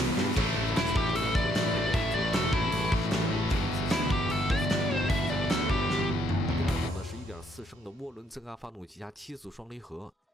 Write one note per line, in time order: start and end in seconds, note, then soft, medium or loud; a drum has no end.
0.00 0.35 E2 medium
0.00 0.35 B2 loud
0.00 0.36 B2 medium
0.00 0.36 E3 loud
0.00 0.37 E3 loud
0.17 0.29 G2 medium
0.17 snare medium
0.37 0.54 A1 loud
0.37 1.73 A2 medium
0.37 1.76 E3 medium
0.37 kick medium
0.37 crash medium
0.41 1.73 A3 medium
0.56 0.74 A1 medium
0.76 0.94 E1 medium
0.76 0.97 E4 loud
0.76 snare loud
0.76 open hi-hat medium
0.95 1.13 A1 medium
0.95 1.15 G4 medium
0.95 kick medium
1.15 1.33 A1 medium
1.15 1.34 A4 medium
1.15 open hi-hat medium
1.35 1.53 A1 medium
1.35 1.92 D5 medium
1.35 kick loud
1.54 1.72 A1 medium
1.54 snare loud
1.54 open hi-hat soft
1.74 1.92 A1 medium
1.74 1.95 E3 medium
1.74 1.93 A3 medium
1.78 1.92 A2 medium
1.93 2.12 A1 loud
1.93 3.31 A2 medium
1.93 3.33 E3 medium
1.93 3.30 A3 medium
1.93 2.13 E5 medium
1.93 kick medium
1.93 open hi-hat soft
2.14 2.32 A1 medium
2.14 2.33 D5 medium
2.33 2.51 E1 medium
2.33 2.53 A4 medium
2.33 snare loud
2.33 open hi-hat medium
2.53 2.71 A1 medium
2.53 2.91 E4 medium
2.53 kick medium
2.72 2.90 A1 medium
2.72 open hi-hat soft
2.92 3.10 A1 medium
2.92 kick medium
3.11 3.30 A1 medium
3.11 snare medium
3.11 open hi-hat soft
3.31 3.50 A1 medium
3.31 3.52 A2 medium
3.31 3.54 E3 medium
3.31 3.50 A3 medium
3.50 3.70 G1 medium
3.50 4.88 E2 medium
3.50 4.89 B2 medium
3.50 4.90 E3 medium
3.50 kick medium
3.50 open hi-hat soft
3.71 3.90 G1 medium
3.90 4.09 D2 medium
3.90 4.11 E4 loud
3.90 snare loud
3.90 open hi-hat medium
4.10 4.29 G1 medium
4.10 4.31 G4 medium
4.10 kick medium
4.30 4.50 G1 medium
4.30 4.50 A4 medium
4.30 open hi-hat soft
4.50 4.69 G1 medium
4.50 4.95 D5 medium
4.50 kick medium
4.70 4.89 G1 medium
4.70 snare medium
4.70 open hi-hat soft
4.90 5.09 G1 medium
4.90 5.09 E2 medium
4.90 5.10 B2 medium
4.90 5.14 E3 medium
4.95 5.08 C5 medium
5.10 5.28 G1 medium
5.10 6.48 E2 medium
5.10 6.49 B2 medium
5.10 5.30 E5 medium
5.10 kick medium
5.10 open hi-hat soft
5.14 6.47 E3 medium
5.30 5.48 G1 medium
5.30 5.49 D5 medium
5.50 5.68 D2 medium
5.50 5.69 A4 medium
5.50 snare loud
5.50 open hi-hat medium
5.70 5.88 G1 medium
5.70 6.08 G4 medium
5.70 kick medium
5.89 6.07 G1 medium
5.89 snare medium
6.09 6.27 G1 medium
6.29 6.47 G1 medium
6.29 mid tom medium
6.48 6.67 F#1 medium
6.48 6.67 E2 medium
6.48 6.68 B2 medium
6.48 6.67 E3 medium
6.48 floor tom medium
6.68 6.87 E1 medium
6.68 6.84 E2 medium
6.68 6.85 B2 medium
6.68 6.85 E3 medium
6.68 kick medium
6.68 floor tom medium
6.68 open hi-hat medium